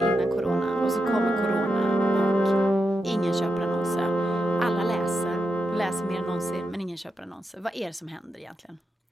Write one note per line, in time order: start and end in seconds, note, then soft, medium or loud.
0.00 0.44 C2 medium
0.00 0.15 F3 medium
0.00 0.13 C4 medium
0.00 0.15 G#4 medium
0.00 0.13 F5 loud
0.44 2.63 F2 medium
0.44 0.59 F3 medium
0.44 1.07 C4 soft
0.44 1.68 C4 medium
0.44 1.68 G#4 soft
0.76 0.89 C4 medium
1.06 1.36 A#3 medium
1.06 1.68 C#4 soft
1.35 1.65 G#3 medium
1.66 3.01 G3 medium
1.66 2.33 A#3 medium
1.66 1.99 C4 soft
1.66 2.34 A#4 soft
1.99 2.32 C4 soft
2.32 2.68 C4 soft
2.32 2.68 C5 soft
3.03 6.67 F2 soft
3.03 6.66 F3 medium
3.03 6.67 G#3 soft
3.03 6.67 C4 soft
3.03 6.67 G#4 soft